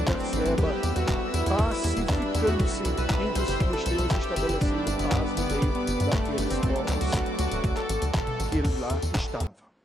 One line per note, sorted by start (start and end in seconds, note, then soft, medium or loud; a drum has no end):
0.00 0.55 F#3 medium
0.00 0.55 A3 medium
0.00 0.55 D4 medium
0.00 0.56 A4 medium
0.00 0.55 B4 loud
0.00 0.54 D5 medium
0.00 0.56 F#5 medium
0.00 0.54 D6 loud
0.07 0.17 A1 loud
0.07 0.53 C4 loud
0.07 kick loud
0.07 clap loud
0.07 closed hi-hat medium
0.07 tambourine soft
0.20 closed hi-hat soft
0.33 0.42 A1 medium
0.33 closed hi-hat medium
0.33 tambourine medium
0.45 0.54 A1 medium
0.45 closed hi-hat soft
0.45 tambourine soft
0.58 0.67 E2 loud
0.58 1.43 G3 medium
0.58 1.43 B3 medium
0.58 1.43 E4 medium
0.58 0.92 G4 loud
0.58 2.58 B4 medium
0.58 1.43 B4 loud
0.58 4.57 E5 medium
0.58 6.59 B5 medium
0.58 2.58 E6 medium
0.58 kick loud
0.58 closed hi-hat medium
0.58 tambourine soft
0.83 0.92 E2 loud
0.83 closed hi-hat medium
0.83 tambourine medium
0.96 1.05 E2 medium
0.96 1.30 F#4 loud
0.96 closed hi-hat soft
0.96 tambourine soft
1.08 1.17 E1 loud
1.08 kick loud
1.08 clap loud
1.08 closed hi-hat medium
1.08 tambourine soft
1.34 1.43 E2 medium
1.34 1.68 E4 loud
1.34 closed hi-hat medium
1.34 tambourine medium
1.46 1.55 E2 medium
1.46 2.31 G3 medium
1.46 2.31 B3 medium
1.46 2.31 E4 medium
1.46 2.31 G4 medium
1.46 closed hi-hat medium
1.46 tambourine soft
1.59 1.68 E2 loud
1.59 kick loud
1.59 closed hi-hat medium
1.59 tambourine soft
1.71 2.05 E4 loud
1.71 closed hi-hat soft
1.84 1.93 E2 loud
1.84 closed hi-hat medium
1.84 tambourine medium
1.97 2.06 E1 medium
1.97 closed hi-hat soft
1.97 tambourine soft
2.09 2.18 E2 loud
2.09 2.43 D4 loud
2.09 kick loud
2.09 clap loud
2.09 closed hi-hat medium
2.09 tambourine soft
2.22 closed hi-hat soft
2.34 2.44 E2 medium
2.34 2.57 C3 medium
2.34 2.57 G3 medium
2.34 2.57 B3 medium
2.34 2.57 E4 medium
2.34 2.57 G4 loud
2.34 closed hi-hat medium
2.34 tambourine medium
2.47 2.56 E2 medium
2.47 2.70 F#4 medium
2.47 closed hi-hat medium
2.47 tambourine soft
2.59 2.69 C2 loud
2.59 3.45 C3 medium
2.59 3.45 G3 medium
2.59 4.59 C4 medium
2.59 3.45 C4 medium
2.59 3.45 E4 medium
2.59 3.45 A4 loud
2.59 4.59 E6 medium
2.59 kick loud
2.59 closed hi-hat medium
2.59 tambourine soft
2.85 2.94 C2 loud
2.85 closed hi-hat medium
2.85 tambourine medium
2.98 3.07 C2 medium
2.98 3.31 B4 medium
2.98 closed hi-hat soft
2.98 tambourine soft
3.10 3.19 C2 loud
3.10 kick loud
3.10 clap loud
3.10 closed hi-hat medium
3.35 3.44 C2 loud
3.35 3.69 C5 loud
3.35 closed hi-hat medium
3.35 tambourine medium
3.48 3.57 G1 medium
3.48 3.74 C3 medium
3.48 3.74 G3 medium
3.48 3.74 C4 medium
3.48 3.74 E4 medium
3.48 3.74 G4 medium
3.48 closed hi-hat medium
3.48 tambourine soft
3.60 3.70 C2 loud
3.60 kick loud
3.60 closed hi-hat medium
3.60 tambourine soft
3.73 4.07 A4 loud
3.73 closed hi-hat soft
3.86 3.95 C2 medium
3.86 closed hi-hat medium
3.86 tambourine medium
3.98 4.08 C2 medium
3.98 closed hi-hat medium
3.98 tambourine soft
4.11 4.20 G1 loud
4.11 4.56 G4 loud
4.11 kick loud
4.11 clap loud
4.11 closed hi-hat medium
4.11 tambourine soft
4.24 closed hi-hat soft
4.36 4.45 G1 loud
4.36 closed hi-hat medium
4.36 tambourine medium
4.49 4.58 G1 medium
4.49 closed hi-hat medium
4.49 tambourine soft
4.61 4.70 G1 loud
4.61 5.46 G2 medium
4.61 5.46 G3 medium
4.61 5.47 B3 medium
4.61 5.46 D4 medium
4.61 4.95 D4 loud
4.61 5.47 G4 loud
4.61 6.61 B4 medium
4.61 8.61 D5 medium
4.61 6.61 D6 loud
4.61 kick loud
4.61 closed hi-hat medium
4.61 tambourine soft
4.87 4.96 G1 loud
4.87 closed hi-hat medium
4.87 tambourine medium
4.99 5.08 G1 medium
4.99 5.33 B3 loud
4.99 closed hi-hat medium
4.99 tambourine soft
5.12 5.21 G2 loud
5.12 kick loud
5.12 clap loud
5.12 closed hi-hat medium
5.12 tambourine soft
5.37 5.46 G1 medium
5.37 5.71 B3 loud
5.37 closed hi-hat medium
5.37 tambourine medium
5.50 5.59 G1 medium
5.50 6.35 G2 medium
5.50 6.35 G3 medium
5.50 6.35 B3 medium
5.50 6.35 D4 medium
5.50 6.35 G4 medium
5.50 closed hi-hat medium
5.50 tambourine soft
5.62 5.71 G1 loud
5.62 kick loud
5.62 closed hi-hat medium
5.62 tambourine soft
5.75 6.09 B3 loud
5.75 closed hi-hat soft
5.87 5.97 G1 loud
5.87 closed hi-hat medium
5.87 tambourine medium
6.00 6.09 G2 medium
6.00 closed hi-hat medium
6.00 tambourine soft
6.12 6.22 G1 loud
6.12 6.47 A3 loud
6.12 kick loud
6.12 clap loud
6.12 closed hi-hat medium
6.12 tambourine soft
6.25 closed hi-hat soft
6.38 6.47 G1 loud
6.38 6.60 G3 medium
6.38 6.60 B3 medium
6.38 6.60 D4 medium
6.38 6.60 G4 medium
6.38 closed hi-hat medium
6.38 tambourine medium
6.50 6.60 G1 medium
6.50 6.73 C4 medium
6.50 closed hi-hat medium
6.50 tambourine soft
6.63 6.72 D2 loud
6.63 7.48 F#3 medium
6.63 7.48 A3 medium
6.63 7.48 D4 medium
6.63 8.63 A4 medium
6.63 7.48 A4 loud
6.63 8.63 F#5 medium
6.63 8.63 D6 medium
6.63 kick loud
6.63 closed hi-hat medium
6.63 tambourine soft
6.76 closed hi-hat soft
6.88 6.97 D2 medium
6.88 clap medium
6.88 closed hi-hat medium
6.88 tambourine medium
7.01 7.10 D2 medium
7.01 7.35 F#4 loud
7.01 closed hi-hat medium
7.01 tambourine soft
7.13 7.22 D2 loud
7.13 kick loud
7.13 clap loud
7.13 closed hi-hat medium
7.13 tambourine soft
7.26 closed hi-hat soft
7.39 7.48 D2 medium
7.39 7.73 F#4 loud
7.39 closed hi-hat medium
7.39 tambourine medium
7.51 7.60 D1 medium
7.51 7.77 F#3 medium
7.51 7.77 A3 medium
7.51 7.77 D4 medium
7.51 7.77 F#4 medium
7.51 closed hi-hat medium
7.51 tambourine soft
7.64 7.73 D2 loud
7.64 kick loud
7.64 closed hi-hat medium
7.64 tambourine soft
7.76 8.10 A4 loud
7.76 clap soft
7.76 closed hi-hat soft
7.89 7.98 A1 loud
7.89 closed hi-hat medium
7.89 tambourine medium
8.02 8.11 D2 medium
8.02 closed hi-hat medium
8.02 tambourine soft
8.14 8.23 A1 loud
8.14 8.60 A4 loud
8.14 kick loud
8.14 clap loud
8.14 closed hi-hat medium
8.14 high tom medium
8.14 tambourine soft
8.27 closed hi-hat soft
8.27 high tom medium
8.40 8.49 A1 medium
8.40 closed hi-hat medium
8.40 tambourine medium
8.52 8.61 A1 medium
8.52 closed hi-hat medium
8.52 mid tom medium
8.52 tambourine soft
8.65 8.74 E2 loud
8.65 kick loud
8.65 closed hi-hat medium
8.65 crash medium
8.65 tambourine soft
8.77 tambourine soft
8.90 8.99 E2 medium
8.90 closed hi-hat medium
9.02 9.12 E2 medium
9.02 closed hi-hat soft
9.02 tambourine medium
9.15 9.24 E1 loud
9.15 kick loud
9.15 clap loud
9.15 closed hi-hat medium
9.15 tambourine soft
9.28 tambourine soft
9.40 9.47 E2 medium
9.40 closed hi-hat medium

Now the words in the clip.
Berseba, pacificando-se entre os filisteus, estabelecendo paz no meio daqueles povos que ele lá estava.